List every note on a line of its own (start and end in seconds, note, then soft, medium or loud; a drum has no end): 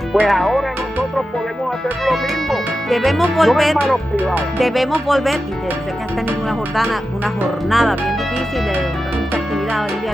0.00 0.90 A1 medium
0.00 0.13 B3 medium
0.00 0.13 B4 medium
0.00 0.21 B4 medium
0.00 0.13 D5 medium
0.00 high conga medium
0.20 0.35 E3 medium
0.20 0.36 E4 medium
0.20 1.69 A4 medium
0.20 0.36 E5 medium
0.20 high conga medium
0.20 high timbale medium
0.39 0.70 E3 medium
0.39 0.70 E4 medium
0.39 0.71 E5 medium
0.39 high conga soft
0.58 high conga soft
0.77 1.09 A3 medium
0.77 1.09 E4 medium
0.77 1.09 A4 medium
0.77 high conga medium
0.77 high timbale medium
0.95 1.31 E2 loud
0.95 high timbale medium
1.15 1.31 G#3 medium
1.15 1.31 G#4 medium
1.15 1.31 A4 medium
1.34 1.65 E3 medium
1.34 1.66 E4 medium
1.34 1.66 E5 medium
1.72 1.88 E3 medium
1.72 1.88 E4 medium
1.72 1.88 E5 medium
1.91 2.44 A1 medium
1.91 2.13 E5 loud
1.91 high conga soft
1.91 high timbale medium
2.10 2.41 E3 medium
2.10 2.41 E4 medium
2.10 2.49 C#5 loud
2.10 2.42 E5 medium
2.10 high conga soft
2.29 high conga medium
2.29 high timbale medium
2.48 3.01 A2 medium
2.48 2.64 G#3 medium
2.48 2.64 G#4 medium
2.48 2.64 A4 medium
2.48 2.84 C#5 loud
2.48 high conga soft
2.66 2.82 E3 medium
2.66 2.83 E4 medium
2.66 2.83 E5 medium
2.66 high conga soft
2.66 low conga medium
2.66 high timbale medium
2.85 3.17 A3 medium
2.85 3.17 G#4 medium
2.85 3.17 A4 medium
2.85 3.25 B4 loud
2.85 high conga soft
2.85 low conga medium
3.05 3.94 F#2 medium
3.05 high conga medium
3.05 high timbale medium
3.05 low timbale medium
3.24 3.40 E3 medium
3.24 3.40 E4 medium
3.24 3.64 A4 loud
3.24 3.40 E5 medium
3.24 high conga medium
3.24 high timbale medium
3.43 3.74 E3 medium
3.43 3.74 E4 medium
3.43 3.74 E5 medium
3.43 high conga soft
3.62 3.80 F#4 medium
3.62 high conga soft
3.62 high timbale medium
3.81 4.12 A3 medium
3.81 3.89 G#4 medium
3.81 4.12 A4 medium
3.81 4.12 C#5 medium
3.81 high conga medium
3.81 high timbale loud
4.00 4.53 C#2 loud
4.00 4.72 A4 medium
4.19 4.34 A3 medium
4.19 4.35 A4 medium
4.19 4.35 C#5 medium
4.19 high conga soft
4.19 high timbale medium
4.37 4.69 E3 medium
4.37 4.69 E4 medium
4.37 4.69 E5 medium
4.37 high conga soft
4.37 high timbale loud
4.57 5.46 D2 medium
4.57 high conga medium
4.57 high timbale medium
4.57 low timbale medium
4.76 5.07 D3 medium
4.76 5.07 D4 medium
4.76 5.07 D5 medium
4.95 high conga soft
4.95 high timbale medium
5.13 5.45 D3 medium
5.13 5.45 D4 medium
5.13 5.45 D5 medium
5.13 high conga soft
5.33 high conga medium
5.33 high timbale medium
5.51 6.05 A1 loud
5.51 5.67 F#3 medium
5.51 5.67 F#4 medium
5.51 5.68 A4 medium
5.51 high conga soft
5.70 5.86 D3 medium
5.70 5.86 D4 medium
5.70 5.86 D5 medium
5.70 high conga soft
5.70 low conga medium
5.70 high timbale medium
5.89 6.21 F#3 medium
5.89 6.21 F#4 medium
5.89 6.21 A4 medium
5.89 high conga soft
5.89 low conga medium
6.08 6.98 E1 loud
6.08 high conga medium
6.08 high timbale medium
6.27 6.43 D3 medium
6.27 6.43 D4 medium
6.27 6.43 D5 medium
6.27 high conga medium
6.27 high timbale loud
6.46 6.77 D3 medium
6.46 6.78 D4 medium
6.46 6.78 D5 medium
6.46 high conga soft
6.66 high conga soft
6.66 high timbale medium
6.84 7.15 A3 medium
6.84 7.16 A4 medium
6.84 7.16 B4 medium
6.84 high conga loud
6.84 high timbale loud
7.03 7.39 B1 medium
7.22 7.38 A3 medium
7.22 7.38 A4 medium
7.22 7.38 B4 medium
7.22 high conga soft
7.22 high timbale medium
7.41 7.59 G#1 medium
7.41 7.73 D3 medium
7.41 7.73 D4 medium
7.41 7.73 D5 medium
7.41 high conga soft
7.41 high timbale medium
7.60 8.50 F#1 medium
7.60 high conga medium
7.79 8.11 C#3 medium
7.79 8.11 C#4 medium
7.79 8.11 C#5 medium
7.79 high conga medium
7.79 low timbale medium
7.98 8.16 G#5 loud
7.98 high conga soft
7.98 high timbale medium
8.17 8.49 C#3 medium
8.17 8.49 C#4 medium
8.17 8.49 C#5 medium
8.17 8.53 E5 loud
8.17 high conga soft
8.36 high conga loud
8.36 high timbale medium
8.55 9.09 C#2 loud
8.55 8.71 E3 medium
8.55 8.71 E4 medium
8.55 8.71 F#4 medium
8.55 8.95 E5 loud
8.55 high conga soft
8.74 8.90 C#3 medium
8.74 8.90 C#4 medium
8.74 8.90 C#5 medium
8.74 high conga soft
8.74 low conga medium
8.74 high timbale medium
8.93 9.25 E3 medium
8.93 9.25 E4 medium
8.93 9.25 F#4 medium
8.93 9.31 D5 loud
8.93 high conga soft
8.93 low conga medium
9.12 10.02 D2 medium
9.12 high conga medium
9.12 high timbale medium
9.12 low timbale medium
9.32 9.47 D3 medium
9.32 9.48 D4 medium
9.32 9.70 C#5 loud
9.32 9.48 D5 medium
9.32 high conga medium
9.32 high timbale loud
9.50 9.81 D3 medium
9.50 9.82 D4 medium
9.50 9.82 D5 medium
9.50 high conga soft
9.69 10.08 A4 loud
9.69 high conga soft
9.69 high timbale medium
9.88 10.13 F#3 medium
9.88 10.13 F#4 medium
9.88 10.13 A4 medium
9.88 high conga medium
9.88 high timbale medium
10.07 10.13 A1 loud
10.07 10.13 C#5 loud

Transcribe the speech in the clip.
pues ahora nosotros podemos hacer lo mismo. Debemos volver. Debemos volver, y te sé que has tenido una jornada, una jornada bien difícil, eh, mucha actividad en el día